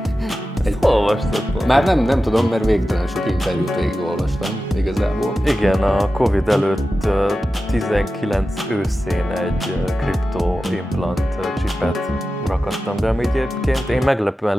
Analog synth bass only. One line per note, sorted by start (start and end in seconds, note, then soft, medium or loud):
0.05 0.22 F#1 loud
0.57 0.74 E1 loud
0.83 0.92 F#1 loud
1.22 1.30 E1 medium
1.49 1.56 E1 medium
1.74 1.82 F#1 loud
2.12 2.29 F#1 loud
2.38 2.47 F#2 loud
2.64 2.73 F#1 medium
2.78 2.86 B1 loud
2.90 2.99 C#2 loud
3.29 3.37 F#2 loud
3.55 3.63 E2 loud
3.81 3.89 C#2 medium
4.19 4.36 C#2 loud
4.71 4.88 B1 medium
4.97 5.06 C#2 loud
5.36 5.44 B1 medium
5.62 5.70 B1 loud
5.88 5.96 C#2 medium
6.26 6.43 C#2 loud
6.52 6.61 C#3 loud
6.78 6.87 C#2 loud
6.92 7.00 E1 loud
7.04 7.13 F#1 loud
7.43 7.51 B1 loud
7.69 7.77 A1 loud
7.95 8.03 F#1 loud
8.33 8.50 F#1 loud
8.85 9.02 E1 loud
9.11 9.19 F#1 loud
9.50 9.58 E1 medium
9.76 9.84 E1 medium
10.02 10.10 F#1 loud
10.40 10.57 F#1 medium
10.66 10.75 F#2 loud
10.92 11.00 F#1 loud
11.05 11.13 B1 loud
11.17 11.26 C#2 loud
11.57 11.65 F#2 loud
11.83 11.91 E2 medium
12.09 12.17 C#2 loud
12.46 12.63 C#2 medium
12.99 13.15 B1 medium
13.24 13.33 C#2 loud
13.64 13.72 B1 medium
13.90 13.98 B1 loud